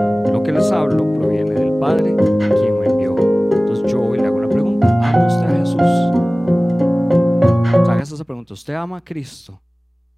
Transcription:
0.00 0.85 G#2 soft
0.00 0.21 G#3 soft
0.00 0.22 C5 soft
0.00 0.55 D#5 soft
0.00 0.56 F5 medium
0.24 0.54 C4 soft
0.24 0.54 C5 soft
0.55 0.87 G#3 soft
0.55 0.87 C5 soft
0.55 1.87 D#5 medium
0.91 1.42 D#3 soft
1.23 1.52 G#3 soft
1.23 1.52 C5 soft
1.55 1.85 C4 soft
1.55 1.85 C5 soft
1.86 2.17 G#3 soft
1.86 2.20 A#4 soft
1.86 2.17 C5 soft
2.18 3.48 G#2 soft
2.18 2.49 C5 soft
2.51 2.82 G#3 soft
2.51 2.84 C5 medium
2.86 3.16 C4 soft
2.86 3.16 C5 soft
3.17 3.49 G#3 soft
3.17 3.51 A#4 medium
3.17 3.48 C5 soft
3.51 3.83 G#3 soft
3.51 4.83 G#4 medium
3.84 4.14 G#3 soft
3.84 4.14 C5 soft
4.18 4.47 C4 soft
4.18 4.48 C5 soft
4.50 4.80 G#3 soft
4.50 4.80 C5 soft
4.82 6.10 A#2 soft
4.82 5.15 F5 medium
5.14 5.45 F3 soft
5.14 5.45 C5 soft
5.14 5.80 F#5 medium
5.49 5.78 C#4 soft
5.49 5.79 C5 soft
5.79 6.10 F3 soft
5.79 6.10 C5 soft
5.79 7.10 F5 medium
6.14 6.66 A#3 soft
6.47 6.76 F3 soft
6.47 6.76 C5 soft
6.80 7.08 C#4 soft
6.80 7.09 C5 soft
7.10 7.40 F3 soft
7.10 7.43 C5 medium
7.42 8.01 A#2 soft
7.42 7.72 C#5 medium
7.73 8.01 F3 soft
7.73 8.01 C5 soft
7.73 8.01 C#5 medium

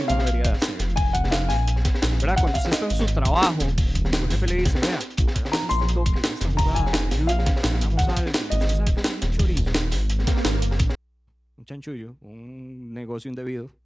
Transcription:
0.02 closed hi-hat soft
0.08 0.43 A#1 medium
0.08 0.99 F5 loud
0.08 closed hi-hat medium
0.19 snare medium
0.26 closed hi-hat medium
0.45 0.53 F1 medium
0.45 kick loud
0.45 closed hi-hat medium
0.53 snare soft
0.62 snare loud
0.62 closed hi-hat medium
0.79 1.51 F1 medium
0.79 snare soft
0.79 closed hi-hat medium
0.90 closed hi-hat soft
0.96 1.15 G#5 loud
0.96 kick loud
0.96 closed hi-hat medium
0.96 open hi-hat medium
1.13 1.32 F#5 loud
1.13 kick medium
1.13 closed hi-hat medium
1.24 snare soft
1.31 1.50 F5 loud
1.31 snare loud
1.31 closed hi-hat medium
1.49 1.84 A#1 medium
1.49 2.15 G#5 loud
1.49 snare medium
1.49 closed hi-hat medium
1.49 open hi-hat medium
1.68 closed hi-hat medium
1.76 snare soft
1.85 kick loud
1.85 snare medium
1.85 closed hi-hat loud
1.85 closed hi-hat medium
1.94 snare medium
2.02 2.22 A#1 loud
2.02 snare loud
2.02 closed hi-hat medium
2.12 snare medium
2.20 2.36 G#1 medium
2.20 closed hi-hat medium
2.20 closed hi-hat loud
2.28 closed hi-hat soft
2.36 2.46 G#1 loud
2.36 2.53 F#5 loud
2.36 kick loud
2.36 closed hi-hat medium
2.46 snare soft
2.54 2.71 F5 medium
2.54 kick medium
2.54 closed hi-hat medium
2.65 snare medium
2.71 3.21 D#5 medium
2.71 snare loud
2.71 closed hi-hat medium
2.82 closed hi-hat soft
2.90 3.24 G#1 loud
2.90 closed hi-hat medium
2.99 snare medium
3.07 closed hi-hat medium
3.25 3.34 D#1 medium
3.25 kick loud
3.25 closed hi-hat medium
3.25 closed hi-hat loud
3.35 snare soft
3.41 snare loud
3.41 closed hi-hat medium
3.60 4.32 D#1 medium
3.60 snare soft
3.60 closed hi-hat medium
3.60 closed hi-hat loud
3.69 closed hi-hat soft
3.78 kick loud
3.78 closed hi-hat medium
3.78 open hi-hat medium
3.95 kick medium
3.95 closed hi-hat medium
4.05 snare soft
4.12 snare loud
4.12 closed hi-hat medium
4.30 4.47 G#1 medium
4.30 snare medium
4.30 closed hi-hat medium
4.30 open hi-hat medium
4.48 4.67 D#1 medium
4.48 closed hi-hat medium
4.58 snare soft
4.65 4.74 D#2 medium
4.65 kick loud
4.65 snare medium
4.65 closed hi-hat medium
4.75 snare medium
4.82 snare medium
4.82 snare loud
4.82 closed hi-hat medium
4.88 snare medium
4.88 closed hi-hat medium
4.92 snare loud
4.92 closed hi-hat medium
5.01 closed hi-hat medium
5.10 closed hi-hat soft
5.17 5.27 A#1 loud
5.17 kick loud
5.17 closed hi-hat medium
5.27 snare soft
5.36 kick medium
5.36 closed hi-hat medium
5.45 snare medium
5.52 5.71 A#5 loud
5.52 snare loud
5.52 closed hi-hat medium
5.63 closed hi-hat soft
5.69 6.05 A#1 medium
5.69 6.36 C6 loud
5.69 closed hi-hat medium
5.81 snare soft
5.89 closed hi-hat medium
6.06 6.14 F1 medium
6.06 kick loud
6.06 closed hi-hat medium
6.15 snare soft
6.24 snare loud
6.24 closed hi-hat medium
6.41 7.13 F1 medium
6.41 snare soft
6.41 closed hi-hat medium
6.50 closed hi-hat soft
6.57 6.76 A#5 loud
6.57 kick loud
6.57 closed hi-hat medium
6.57 open hi-hat medium
6.74 7.30 G#5 loud
6.74 kick medium
6.74 closed hi-hat medium
6.86 snare medium
6.93 snare loud
6.93 closed hi-hat medium
7.11 7.45 A#1 medium
7.11 snare medium
7.11 closed hi-hat medium
7.11 open hi-hat medium
7.27 8.00 F5 medium
7.27 closed hi-hat medium
7.27 closed hi-hat loud
7.39 snare soft
7.46 kick loud
7.46 snare medium
7.46 closed hi-hat medium
7.56 snare medium
7.63 7.83 A#1 loud
7.63 snare loud
7.63 closed hi-hat medium
7.74 snare medium
7.81 7.97 G#1 medium
7.81 closed hi-hat medium
7.90 closed hi-hat soft
7.97 8.07 G#1 loud
7.97 8.52 F#5 medium
7.97 kick loud
7.97 closed hi-hat medium
8.08 snare soft
8.16 kick medium
8.16 closed hi-hat medium
8.26 snare soft
8.34 snare loud
8.34 closed hi-hat medium
8.44 closed hi-hat soft
8.50 8.85 G#1 loud
8.50 9.00 D#5 medium
8.50 closed hi-hat medium
8.61 snare medium
8.69 closed hi-hat medium
8.87 8.95 D#1 medium
8.87 kick loud
8.87 closed hi-hat medium
8.97 snare soft
9.04 snare loud
9.04 closed hi-hat medium
9.22 9.94 D#1 medium
9.22 snare soft
9.22 closed hi-hat medium
9.32 closed hi-hat soft
9.39 kick loud
9.39 closed hi-hat medium
9.39 open hi-hat medium
9.57 kick medium
9.57 closed hi-hat medium
9.66 snare soft
9.74 snare loud
9.74 closed hi-hat medium
9.91 10.26 G#1 medium
9.91 snare soft
9.91 closed hi-hat medium
9.91 open hi-hat medium
10.10 closed hi-hat medium
10.10 swell medium
10.19 snare soft
10.27 kick loud
10.27 snare medium
10.27 closed hi-hat medium
10.37 snare medium
10.45 10.64 G#1 loud
10.45 snare loud
10.45 closed hi-hat medium
10.54 snare medium
10.62 10.78 F#1 medium
10.62 closed hi-hat medium
10.71 snare soft
10.79 10.88 A#1 loud
10.79 kick loud
10.79 closed hi-hat medium
10.89 snare soft

